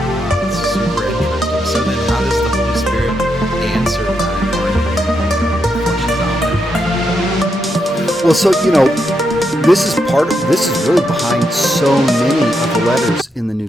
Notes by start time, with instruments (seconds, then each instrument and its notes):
Already playing: analog synth bass A1, supersaw synth C3 F3 A3 F4 G4 A4
0.31 analog synth bass G1, supersaw synth G3 A#3 D4 A#4 D5
0.42 synth arpeggio sound G3
0.53 synth arpeggio sound F3
0.64 supersaw synth D5
0.75 synth arpeggio sound G3
0.86 synth arpeggio sound F3
0.97 supersaw synth C5
1.08 synth arpeggio sound G3
1.19 analog synth bass D#2, synth arpeggio sound G3, supersaw synth A#3 D#4 A#4
1.42 synth arpeggio sound A#3, supersaw synth D#5
1.53 synth arpeggio sound G3
1.75 synth arpeggio sound A#3, supersaw synth D5
1.86 synth arpeggio sound G3
2.08 analog synth bass C2, supersaw synth C3 A#4, synth arpeggio sound A#3
2.19 synth arpeggio sound G3
2.31 supersaw synth A#4
2.42 synth arpeggio sound A#3
2.53 synth arpeggio sound G3, supersaw synth D5
2.75 synth arpeggio sound A#3
2.86 synth arpeggio sound G3, supersaw synth C5
2.97 analog synth bass F1, supersaw synth F3 A3 F4 A4
3.08 synth arpeggio sound A3
3.19 synth arpeggio sound F3, supersaw synth C5
3.42 synth arpeggio sound A3
3.53 synth arpeggio sound F3
3.75 synth arpeggio sound A3
3.86 analog synth bass G1, synth arpeggio sound F3, supersaw synth G3 A#3 D4 A#4 D5, riser
4.08 synth arpeggio sound G3
4.19 synth arpeggio sound F3, supersaw synth D5
4.42 synth arpeggio sound G3
4.53 synth arpeggio sound F3, supersaw synth C5
4.75 analog synth bass D#2, synth arpeggio sound A#3, supersaw synth D#4
4.86 synth arpeggio sound G3
4.97 supersaw synth D#5
5.08 synth arpeggio sound A#3
5.19 synth arpeggio sound G3
5.31 supersaw synth D5
5.42 synth arpeggio sound A#3
5.53 synth arpeggio sound G3
5.64 analog synth bass A#1, supersaw synth C3 F3 A#3 D4 A#4
5.75 synth arpeggio sound A#3
5.86 synth arpeggio sound F3, supersaw synth A#4
6.08 synth arpeggio sound A#3, supersaw synth D5
6.19 synth arpeggio sound F3
6.42 synth arpeggio sound A#3, supersaw synth D#5
6.53 analog synth bass A1, supersaw synth C3 F3 A3 F4 A4, synth arpeggio sound F3
6.75 synth arpeggio sound A3, supersaw synth F5
6.86 synth arpeggio sound F3
7.08 synth arpeggio sound F3
7.19 synth arpeggio sound F4
7.42 supersaw synth D3 G3 A#3 F4 A#4 D5, synth arpeggio sound F3, closed hi-hat, riser
7.53 closed hi-hat
7.64 synth arpeggio sound G3, open hi-hat
7.75 synth arpeggio sound F3, supersaw synth D5, closed hi-hat
7.86 closed hi-hat
7.97 synth arpeggio sound G3, closed hi-hat
8.08 synth arpeggio sound F3, supersaw synth C5, open hi-hat
8.19 closed hi-hat
8.31 supersaw synth D#3 D4 G4, synth arpeggio sound A#3, closed hi-hat
8.42 synth arpeggio sound G3, closed hi-hat
8.53 supersaw synth D#5, open hi-hat
8.64 synth arpeggio sound A#3, closed hi-hat
8.75 synth arpeggio sound G3, closed hi-hat
8.86 supersaw synth D5, closed hi-hat, high conga
8.97 synth arpeggio sound A#3, open hi-hat
9.08 synth arpeggio sound G3, closed hi-hat
9.19 supersaw synth C4 A#4, closed hi-hat
9.30 synth arpeggio sound A#3, closed hi-hat
9.42 synth arpeggio sound G3, supersaw synth A#4, open hi-hat
9.53 closed hi-hat, high conga
9.64 synth arpeggio sound A#3, supersaw synth D5, closed hi-hat
9.75 synth arpeggio sound G3, closed hi-hat
9.86 open hi-hat
9.97 synth arpeggio sound A#3, supersaw synth C5, closed hi-hat, high conga
10.08 supersaw synth F3 A3 A4 C5, synth arpeggio sound F3, closed hi-hat
10.19 closed hi-hat
10.30 synth arpeggio sound A3, supersaw synth C5, open hi-hat, high conga
10.42 synth arpeggio sound F3, closed hi-hat
10.53 closed hi-hat
10.64 synth arpeggio sound A3, closed hi-hat
10.75 synth arpeggio sound F3, open hi-hat
10.86 closed hi-hat
10.97 supersaw synth F3 A#3 D4 G4 A#4 D5, synth arpeggio sound G3, closed hi-hat
11.08 synth arpeggio sound F3, closed hi-hat
11.19 open hi-hat
11.30 synth arpeggio sound G3, supersaw synth D5, closed hi-hat
11.42 synth arpeggio sound F3, closed hi-hat
11.53 closed hi-hat
11.64 synth arpeggio sound G3, supersaw synth C5, open hi-hat
11.75 synth arpeggio sound F3, closed hi-hat
11.86 supersaw synth D#3, closed hi-hat
11.97 synth arpeggio sound A#3, closed hi-hat
12.08 synth arpeggio sound G3, supersaw synth D#5, open hi-hat
12.19 closed hi-hat
12.31 synth arpeggio sound A#3, closed hi-hat
12.41 synth arpeggio sound G3, supersaw synth D5, closed hi-hat, high conga
12.53 open hi-hat
12.64 synth arpeggio sound A#3, closed hi-hat
12.75 supersaw synth D3 C4 F4 A#4, synth arpeggio sound F3, closed hi-hat
12.86 closed hi-hat
12.97 synth arpeggio sound A#3, supersaw synth A#4, open hi-hat
13.08 synth arpeggio sound F3, closed hi-hat, high conga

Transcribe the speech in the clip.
Wow, that's super interesting. So then, how does the Holy Spirit answer that argument or fleshes out that argument? Well, so you know, this is part this is really behind so many of the letters in the New